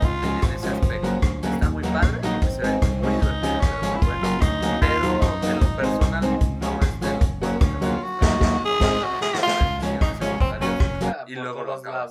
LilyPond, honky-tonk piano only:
\new Staff \with { instrumentName = "Honky-tonk piano" } { \time 4/4 \key des \major \tempo 4 = 150 r8 <des' f' aes'>8 r8 <des' f' aes'>8 r8 <des' ges' bes'>8 r8 <des' ges' bes'>8 | r8 <ees' ges' bes'>8 r8 <ees' ges' bes'>8 r8 <c' ees' aes'>8 <ees' aes'>8 <c' ees' aes'>8 | r8 <des' f' aes'>8 r8 <des' f' aes'>8 r8 <des' ges' bes'>8 r8 <des' ges' bes'>8 | r8 <ees' ges' bes'>8 r8 <ees' ges' bes'>8 r8 <ees' aes' c''>8 r8 <ees' aes' c''>8 |
r8 <f' aes' des''>8 r8 <f' aes' des''>8 r8 <ges' bes' des''>8 r8 <ges' bes' des''>8 | r8 <ges' bes' ees''>8 <ges' bes' ees''>8 r8 <aes' c'' ees''>8 r4. | r8 <f' aes' des''>8 r8 <f' aes' des''>8 r8 <des' ges' bes'>8 r8 <des' ges' bes'>8 | }